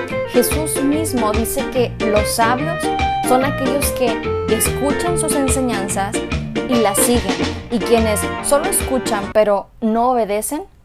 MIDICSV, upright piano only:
0, 0, Header, 1, 2, 480
1, 0, Start_track
1, 0, Key_signature, -2, "major"
1, 0, Tempo, 414651
1, 1078, Time_signature, 4, 2, 24, 8
1, 10790, End_track
2, 0, Start_track
2, 0, Title_t, "Upright piano"
2, 0, Program_c, 0, 0
2, 405, Note_on_c, 0, 60, 93
2, 409, Note_on_c, 0, 65, 77
2, 413, Note_on_c, 0, 69, 84
2, 417, Note_on_c, 0, 72, 96
2, 533, Note_off_c, 0, 60, 0
2, 535, Note_off_c, 0, 65, 0
2, 537, Note_off_c, 0, 69, 0
2, 539, Note_off_c, 0, 72, 0
2, 880, Note_on_c, 0, 60, 95
2, 887, Note_on_c, 0, 65, 86
2, 892, Note_on_c, 0, 69, 91
2, 895, Note_on_c, 0, 72, 118
2, 1010, Note_off_c, 0, 60, 0
2, 1014, Note_off_c, 0, 65, 0
2, 1016, Note_off_c, 0, 69, 0
2, 1018, Note_off_c, 0, 72, 0
2, 1366, Note_on_c, 0, 58, 96
2, 1367, Note_on_c, 0, 62, 90
2, 1373, Note_on_c, 0, 67, 87
2, 1377, Note_on_c, 0, 70, 100
2, 1493, Note_off_c, 0, 58, 0
2, 1494, Note_off_c, 0, 62, 0
2, 1496, Note_off_c, 0, 67, 0
2, 1499, Note_off_c, 0, 70, 0
2, 1836, Note_on_c, 0, 58, 106
2, 1840, Note_on_c, 0, 62, 89
2, 1847, Note_on_c, 0, 67, 95
2, 1852, Note_on_c, 0, 70, 108
2, 1968, Note_off_c, 0, 58, 0
2, 1970, Note_off_c, 0, 62, 0
2, 1973, Note_off_c, 0, 67, 0
2, 1976, Note_off_c, 0, 70, 0
2, 2319, Note_on_c, 0, 58, 88
2, 2324, Note_on_c, 0, 62, 90
2, 2328, Note_on_c, 0, 67, 83
2, 2331, Note_on_c, 0, 70, 98
2, 2449, Note_off_c, 0, 58, 0
2, 2452, Note_off_c, 0, 62, 0
2, 2454, Note_off_c, 0, 67, 0
2, 2456, Note_off_c, 0, 70, 0
2, 2795, Note_on_c, 0, 58, 101
2, 2799, Note_on_c, 0, 62, 87
2, 2803, Note_on_c, 0, 67, 93
2, 2810, Note_on_c, 0, 70, 109
2, 2927, Note_off_c, 0, 58, 0
2, 2929, Note_off_c, 0, 62, 0
2, 2931, Note_off_c, 0, 67, 0
2, 2935, Note_off_c, 0, 70, 0
2, 3278, Note_on_c, 0, 58, 90
2, 3281, Note_on_c, 0, 63, 85
2, 3285, Note_on_c, 0, 67, 80
2, 3292, Note_on_c, 0, 70, 105
2, 3409, Note_off_c, 0, 58, 0
2, 3410, Note_off_c, 0, 63, 0
2, 3412, Note_off_c, 0, 67, 0
2, 3416, Note_off_c, 0, 70, 0
2, 3761, Note_on_c, 0, 58, 104
2, 3764, Note_on_c, 0, 63, 94
2, 3769, Note_on_c, 0, 67, 99
2, 3774, Note_on_c, 0, 70, 110
2, 3890, Note_off_c, 0, 58, 0
2, 3892, Note_off_c, 0, 63, 0
2, 3894, Note_off_c, 0, 67, 0
2, 3896, Note_off_c, 0, 70, 0
2, 4236, Note_on_c, 0, 58, 102
2, 4243, Note_on_c, 0, 63, 82
2, 4248, Note_on_c, 0, 67, 84
2, 4250, Note_on_c, 0, 70, 110
2, 4368, Note_off_c, 0, 58, 0
2, 4371, Note_off_c, 0, 63, 0
2, 4373, Note_off_c, 0, 67, 0
2, 4374, Note_off_c, 0, 70, 0
2, 4716, Note_on_c, 0, 58, 99
2, 4719, Note_on_c, 0, 63, 96
2, 4725, Note_on_c, 0, 67, 99
2, 4731, Note_on_c, 0, 70, 119
2, 4847, Note_off_c, 0, 58, 0
2, 4849, Note_off_c, 0, 63, 0
2, 4852, Note_off_c, 0, 67, 0
2, 4855, Note_off_c, 0, 70, 0
2, 5187, Note_on_c, 0, 57, 98
2, 5193, Note_on_c, 0, 60, 92
2, 5194, Note_on_c, 0, 65, 91
2, 5199, Note_on_c, 0, 69, 103
2, 5323, Note_off_c, 0, 57, 0
2, 5325, Note_off_c, 0, 60, 0
2, 5326, Note_off_c, 0, 65, 0
2, 5329, Note_off_c, 0, 69, 0
2, 5670, Note_on_c, 0, 57, 103
2, 5675, Note_on_c, 0, 60, 92
2, 5678, Note_on_c, 0, 65, 91
2, 5685, Note_on_c, 0, 69, 117
2, 5804, Note_off_c, 0, 57, 0
2, 5806, Note_off_c, 0, 60, 0
2, 5808, Note_off_c, 0, 65, 0
2, 5811, Note_off_c, 0, 69, 0
2, 6151, Note_on_c, 0, 57, 97
2, 6157, Note_on_c, 0, 60, 84
2, 6159, Note_on_c, 0, 65, 83
2, 6166, Note_on_c, 0, 69, 106
2, 6284, Note_off_c, 0, 57, 0
2, 6287, Note_off_c, 0, 60, 0
2, 6288, Note_off_c, 0, 65, 0
2, 6292, Note_off_c, 0, 69, 0
2, 6627, Note_on_c, 0, 57, 98
2, 6635, Note_on_c, 0, 60, 104
2, 6640, Note_on_c, 0, 65, 96
2, 6644, Note_on_c, 0, 69, 125
2, 6762, Note_off_c, 0, 57, 0
2, 6766, Note_off_c, 0, 60, 0
2, 6768, Note_off_c, 0, 65, 0
2, 6770, Note_off_c, 0, 69, 0
2, 7111, Note_on_c, 0, 58, 103
2, 7119, Note_on_c, 0, 62, 93
2, 7120, Note_on_c, 0, 65, 91
2, 7126, Note_on_c, 0, 70, 104
2, 7244, Note_off_c, 0, 58, 0
2, 7248, Note_off_c, 0, 62, 0
2, 7248, Note_off_c, 0, 65, 0
2, 7251, Note_off_c, 0, 70, 0
2, 7591, Note_on_c, 0, 58, 97
2, 7597, Note_on_c, 0, 62, 91
2, 7603, Note_on_c, 0, 65, 85
2, 7604, Note_on_c, 0, 70, 107
2, 7724, Note_off_c, 0, 58, 0
2, 7727, Note_off_c, 0, 62, 0
2, 7730, Note_off_c, 0, 65, 0
2, 7730, Note_off_c, 0, 70, 0
2, 8068, Note_on_c, 0, 58, 95
2, 8076, Note_on_c, 0, 62, 84
2, 8078, Note_on_c, 0, 65, 87
2, 8084, Note_on_c, 0, 70, 105
2, 8202, Note_off_c, 0, 58, 0
2, 8207, Note_off_c, 0, 62, 0
2, 8208, Note_off_c, 0, 65, 0
2, 8211, Note_off_c, 0, 70, 0
2, 8547, Note_on_c, 0, 58, 114
2, 8555, Note_on_c, 0, 62, 100
2, 8557, Note_on_c, 0, 65, 98
2, 8565, Note_on_c, 0, 70, 117
2, 8682, Note_off_c, 0, 58, 0
2, 8686, Note_off_c, 0, 62, 0
2, 8687, Note_off_c, 0, 65, 0
2, 8691, Note_off_c, 0, 70, 0
2, 9037, Note_on_c, 0, 58, 88
2, 9043, Note_on_c, 0, 62, 80
2, 9047, Note_on_c, 0, 65, 85
2, 9052, Note_on_c, 0, 70, 96
2, 9168, Note_off_c, 0, 58, 0
2, 9171, Note_off_c, 0, 62, 0
2, 9173, Note_off_c, 0, 65, 0
2, 9175, Note_off_c, 0, 70, 0
2, 9518, Note_on_c, 0, 58, 93
2, 9526, Note_on_c, 0, 62, 82
2, 9531, Note_on_c, 0, 65, 87
2, 9535, Note_on_c, 0, 70, 101
2, 9649, Note_off_c, 0, 58, 0
2, 9653, Note_off_c, 0, 62, 0
2, 9655, Note_off_c, 0, 65, 0
2, 9657, Note_off_c, 0, 70, 0
2, 9995, Note_on_c, 0, 58, 81
2, 9998, Note_on_c, 0, 62, 80
2, 10006, Note_on_c, 0, 65, 75
2, 10011, Note_on_c, 0, 70, 87
2, 10128, Note_off_c, 0, 58, 0
2, 10129, Note_off_c, 0, 62, 0
2, 10133, Note_off_c, 0, 65, 0
2, 10136, Note_off_c, 0, 70, 0
2, 10477, Note_on_c, 0, 58, 92
2, 10483, Note_on_c, 0, 62, 84
2, 10487, Note_on_c, 0, 65, 82
2, 10492, Note_on_c, 0, 70, 105
2, 10609, Note_off_c, 0, 58, 0
2, 10613, Note_off_c, 0, 62, 0
2, 10615, Note_off_c, 0, 65, 0
2, 10617, Note_off_c, 0, 70, 0
2, 10790, End_track
0, 0, End_of_file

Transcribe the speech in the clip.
Jesús mismo dice que los sabios son aquellos que escuchan sus enseñanzas y las siguen, y quienes solo escuchan pero no obedecen